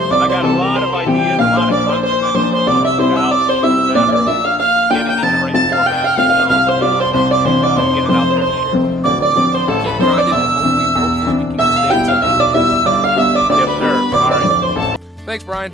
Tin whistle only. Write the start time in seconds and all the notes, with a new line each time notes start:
Already playing: C6
0.11 D6
0.29 C6
0.42 A5
0.61 A#5
0.76 C6
0.94 A5
1.07 G5
1.39 F6
1.56 C6
1.72 D6
1.90 C6
2.03 C6
2.21 D6
2.35 C6
2.53 C6
2.67 D6
2.85 E6
2.99 C6
3.16 E6
3.31 D6
3.48 C6
3.63 E6
3.95 D6
4.13 D6
4.27 E6
4.45 F6
4.59 F6
4.90 G6
5.08 G6
5.23 A6
5.54 A6
5.72 F6
5.86 G6
6.04 F6
6.17 F6
6.48 F6
6.68 C6
6.81 D6
6.99 C6
7.13 C6
7.31 D6
7.45 C6
7.63 D6
7.76 C6
8.05 C6 D6
8.37 A#5 C6
9.03 D6
9.21 D6
9.54 C6
9.69 A5
9.86 B5
10.00 C6
10.13 E6
10.18 D6
10.32 E6
11.59 E6
11.90 G6
12.08 F6
12.22 E6
12.40 D6
12.53 E6
12.86 D6
13.03 F6
13.18 E6
13.35 D6
13.50 D6
13.67 B5
13.80 B5
14.13 D6
14.31 D6
14.63 C6
14.77 A5